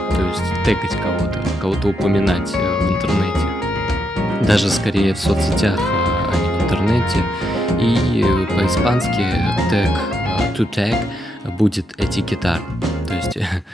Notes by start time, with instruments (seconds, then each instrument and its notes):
Already playing: soprano saxophone G#4
0.08 fingered electric bass C2, clean electric guitar D#3 A#3 C4, grand piano G#3 C4 D#4 F4 A#4, closed hi-hat, low conga
0.12 clean electric guitar F4
0.24 clean electric guitar A#3 C4 F4
0.37 fingered electric bass F1, soprano saxophone A#4, closed hi-hat, low conga
0.51 clean electric guitar A#3 C4 F4, high conga
0.64 fingered electric bass G#1, clean electric guitar D#3 A#3 C4 F4, kick, closed hi-hat, muted conga, low conga
0.78 low conga
0.90 fingered electric bass G#1, clean electric guitar D#3 A#3 C4 F4, grand piano G#3 C4 D#4 F4 A#4, kick, closed hi-hat
1.03 grand piano G#3 C4 D#4 F4 C5, clean electric guitar A#3 C4 F4
1.18 fingered electric bass G#1, closed hi-hat, low conga
1.31 clean electric guitar A#3 C4 F4, high conga
1.45 fingered electric bass D#2, clean electric guitar D#3 A#3 C4 F4, snare, closed hi-hat, muted conga
1.72 fingered electric bass C2, clean electric guitar D#3 A#3 C4 F4, closed hi-hat, low conga
1.86 clean electric guitar A#3 C4 F4
1.98 fingered electric bass G#1, grand piano G#3 C4 D#4 F4 G4, closed hi-hat, low conga
2.13 clean electric guitar A#3 C4 F4, high conga
2.25 fingered electric bass A#1, clean electric guitar F3 C4 C#4 G#4, grand piano G#3 A#3 C#4 F4 A#4, kick, closed hi-hat, muted conga, low conga
2.41 low conga
2.53 fingered electric bass A#1, clean electric guitar F3 C4 C#4 G#4, soprano saxophone C#5, kick, closed hi-hat
2.67 clean electric guitar C4 C#4 G#4
2.79 fingered electric bass A#1, closed hi-hat, low conga
2.94 clean electric guitar C4 C#4 G#4, high conga
3.06 fingered electric bass F2, clean electric guitar F3 C4 C#4 G#4, grand piano G#3 C4 C#4 F4 A#4, soprano saxophone G#4, snare, closed hi-hat, muted conga
3.34 fingered electric bass D#2, clean electric guitar F3 C4 C#4 G#4, grand piano G#3 C4 C#4 F4 A#4, closed hi-hat, low conga
3.49 clean electric guitar C4 C#4 G#4
3.62 fingered electric bass G#1, soprano saxophone A#4, closed hi-hat
3.76 clean electric guitar C4 C#4 G#4, high conga
3.88 fingered electric bass A#1, clean electric guitar F3 A#3 C#4 G4, kick, closed hi-hat, muted conga, low conga
4.15 fingered electric bass A#1, clean electric guitar F3 A#3 C#4 G4, grand piano G3 C#4 D#4 F4 A#4, kick, closed hi-hat
4.28 grand piano G3 C#4 D#4 F4 A#4, clean electric guitar A#3 C#4 G4
4.43 fingered electric bass A#1, closed hi-hat, low conga
4.56 clean electric guitar A#3 C#4 G4, high conga
4.70 fingered electric bass A#1, clean electric guitar F3 A#3 C#4 G4, snare, closed hi-hat, muted conga, low conga
4.96 fingered electric bass G2, clean electric guitar F3 A#3 C#4 G4, grand piano F5, closed hi-hat, low conga
5.10 clean electric guitar A#3 C#4 G4, high conga
5.23 fingered electric bass D#2, grand piano G3 C#4 D#4 F4 C#5 G5, snare, low conga
5.37 clean electric guitar A#3 C#4 G4, snare, low conga
5.50 fingered electric bass G#1, string section C3 A#3 F4, clean electric guitar F3 C4 D#4 A#4, grand piano G#3 C4 D#4 F4 A#4, kick, closed hi-hat, muted conga, low conga
5.65 low conga
5.78 fingered electric bass G#1, clean electric guitar F3 C4 D#4 A#4, soprano saxophone C5, kick, closed hi-hat
5.91 clean electric guitar C4 D#4 A#4
6.06 fingered electric bass G#1, closed hi-hat, low conga
6.18 clean electric guitar C4 D#4 A#4, high conga
6.31 fingered electric bass D#2, clean electric guitar F3 C4 D#4 A#4, grand piano G#3 C4 D#4 F4 C5, soprano saxophone G#4, snare, closed hi-hat, muted conga
6.59 fingered electric bass C2, clean electric guitar F3 C4 D#4 A#4, grand piano G#3 C4 D#4 F4 A#4, closed hi-hat, low conga
6.73 clean electric guitar C4 D#4 A#4
6.86 fingered electric bass F1, soprano saxophone A#4, closed hi-hat, low conga
7.00 clean electric guitar C4 D#4 A#4, high conga
7.13 fingered electric bass G#1, clean electric guitar F3 C4 D#4 A#4, kick, closed hi-hat, muted conga, low conga
7.29 low conga
7.40 fingered electric bass G#1, clean electric guitar F3 C4 D#4 A#4, grand piano G#3 C4 D#4 F4 A#4, kick, closed hi-hat
7.53 grand piano G#3 C4 D#4 F4 G#4, clean electric guitar C4 D#4 A#4
7.68 fingered electric bass G#1, closed hi-hat, low conga
7.81 clean electric guitar C4 D#4 A#4, high conga
7.95 fingered electric bass D#2, clean electric guitar F3 C4 D#4 A#4, snare, closed hi-hat, muted conga
8.22 fingered electric bass C2, clean electric guitar F3 C4 D#4 A#4, soprano saxophone C5, closed hi-hat, low conga
8.36 clean electric guitar C4 D#4 A#4, soprano saxophone D#4
8.48 fingered electric bass F1, grand piano G#3 C4 D#4 F4 A#4, soprano saxophone G#4, closed hi-hat, low conga
8.63 clean electric guitar C4 D#4 A#4, soprano saxophone C5, high conga
8.74 fingered electric bass A#1, string section C#3 G#3, grand piano G#3 C4 C#4 F4 A#4, clean electric guitar G#3 C#4 F4 C5, soprano saxophone C#5, kick, closed hi-hat, muted conga, low conga
8.90 soprano saxophone D#5, low conga
9.01 fingered electric bass A#1, clean electric guitar G#3 C#4 F4, soprano saxophone F5, kick, closed hi-hat
9.05 clean electric guitar C5
9.17 clean electric guitar C#4 F4 C5, soprano saxophone F#5
9.30 fingered electric bass A#1, soprano saxophone G5, closed hi-hat, low conga
9.43 clean electric guitar C#4 F4 C5, soprano saxophone G#5, high conga
9.56 fingered electric bass F2, grand piano G#3 C4 C#4 F4 C5, clean electric guitar G#3 C#4 F4 C5, soprano saxophone A#5, snare, closed hi-hat, muted conga
9.73 soprano saxophone G5
9.83 fingered electric bass D#2, grand piano G#3 C4 C#4 F4 A#4, clean electric guitar G#3 C#4 F4 C5, soprano saxophone G#5, closed hi-hat, low conga
9.97 clean electric guitar C#4 F4 C5, soprano saxophone C5
10.11 fingered electric bass G#1, soprano saxophone F5, closed hi-hat, low conga
10.24 clean electric guitar C#4 F4 C5, soprano saxophone G#5, high conga
10.36 fingered electric bass A#1, string section C#3 C4 D#4, clean electric guitar A#3 C#4 F4, grand piano A#3 C#4 F4, kick, snare, muted conga
10.40 soprano saxophone F5
10.92 fingered electric bass A#1, clean electric guitar A#3 C#4 F4, grand piano A#3 C#4 F4, soprano saxophone F5, kick, snare, muted conga
12.00 fingered electric bass A#1, grand piano G#3 C4 C#4 F4 A#4, clean electric guitar C#4 F4 G#4 C5, kick, closed hi-hat, muted conga, low conga
12.28 clean electric guitar F4 G#4 C5, closed hi-hat, low conga
12.42 fingered electric bass A#1, low conga
12.55 clean electric guitar C#4 F4 G#4 C5, muted fingered electric bass stroke, closed hi-hat, muted conga
12.68 fingered electric bass A#1, high conga
12.82 fingered electric bass D#2, grand piano G#3 C4 C#4 F4 A#4, clean electric guitar C#4 F4 G#4 C5, snare, closed hi-hat, low conga
13.09 clean electric guitar C#4 F4 G#4 C5, soprano saxophone F5, closed hi-hat
13.22 fingered electric bass A#1, grand piano G#3 C#4 F4 C5 C#5, low conga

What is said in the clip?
то есть тегать кого-то, кого-то упоминать э, в интернете. Даже скорее в соцсетях, а, а не в интернете. И по-испански тег, э, to tag будет этикетар. То есть,